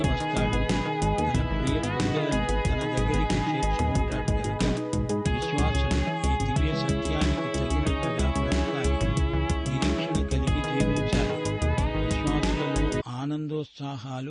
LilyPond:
<<
  \new Staff \with { instrumentName = "Analog synth pad" } { \time 4/4 \key cis \minor \tempo 4 = 92 << { <b' dis'' b''>1~ | <b' dis'' b''>1 | <cis'' gis'' cis'''>1~ | <cis'' gis'' cis'''>1 |
<b' dis'' b''>1 | } \\ { gis'1~ | gis'1 | gis'1~ | gis'1~ |
gis'1 | } >> }
  \new Staff \with { instrumentName = "Lead electric guitar" } { \time 4/4 \key cis \minor gis'2 e'8. fis'8. gis'8~ | gis'2. r4 | gis'2 e'4 e'4 | dis'8 e'2. r8 |
gis'2 dis'4 dis'4 | }
  \new Staff \with { instrumentName = "Synth arpeggio sound" } { \clef bass \time 4/4 \key cis \minor b,16 dis16 gis16 b16 b,16 dis16 gis16 b16 b,16 dis16 gis16 b16 b,16 dis16 gis16 b16 | b,16 dis16 gis16 b16 b,16 dis16 gis16 b16 b,16 dis16 gis16 b,16 b,16 dis'16 b,16 gis'16 | cis16 e16 gis16 cis16 cis16 e16 gis16 cis16 cis16 e16 gis16 cis16 cis16 e16 gis16 cis16 | cis16 e16 gis16 cis16 cis16 e16 gis16 cis16 cis16 e16 gis16 cis16 cis16 e16 gis16 cis16 |
b,16 dis16 gis16 b,16 b,16 dis16 gis16 b,16 b,16 dis16 gis16 b,16 b,16 dis16 gis16 b,16 | }
  \new Staff \with { instrumentName = "Analog synth bass" } { \clef bass \time 4/4 \key cis \minor gis,,16 r16 gis,,16 gis,,16 gis,,16 r16 gis,,16 dis,16 gis,,16 gis,,16 gis,,16 gis,,16 gis,,16 r16 gis,,16 gis,,16 | gis,,16 r16 gis,,16 gis,,16 gis,,16 r16 gis,,16 dis,16 gis,,16 gis,,16 gis,,16 gis,,16 gis,,16 r16 gis,,16 gis,16 | cis,16 r16 cis,16 cis,16 cis,16 r16 cis,16 gis,,16 cis,16 cis,16 cis,16 cis,16 cis,16 r16 cis,16 cis,16 | cis,16 r16 cis,16 cis,16 cis,16 r16 cis,16 gis,,16 cis,16 cis,16 cis,16 cis,16 cis,16 r16 cis,16 cis,16 |
gis,,16 r16 gis,,16 gis,,16 gis,,16 r16 gis,,16 dis,16 gis,,16 gis,,16 gis,,16 gis,,16 gis,,16 r16 gis,,16 gis,,16 | }
  \new DrumStaff \with { instrumentName = "Drums" } \drummode { \time 4/4 <hh bd>16 hh16 <hh toml>16 hh16 <hh sn>8 hh16 hh16 <hh bd>8 <hh bd>16 hh16 <hh sn>8 hh16 hh16 | <hh bd>16 hh16 <hh toml>16 hh16 <hh sn>8 hh16 <hh toml>16 <hh bd>16 hh16 <hh bd>16 hh16 <hh sn>16 hh16 <hh bd>16 hh16 | <hh bd>16 hh16 <hh toml>16 hh16 <hh sn>8 hh16 hh16 <hh bd>8 <hh bd>16 hh16 <hh sn>8 hh16 hh16 | <hh bd>16 hh16 hh16 hh16 <hh sn>8 hh16 <hh toml>16 <hh bd>8 <hh bd>16 hh16 <hh sn>8 <hh bd>16 hh16 |
<hh bd>16 hh16 <hh toml>16 hh16 <hh sn>8 hh16 hh16 <hh bd>8 <hh bd>16 hh16 <hh sn>8 hh16 hh16 | }
>>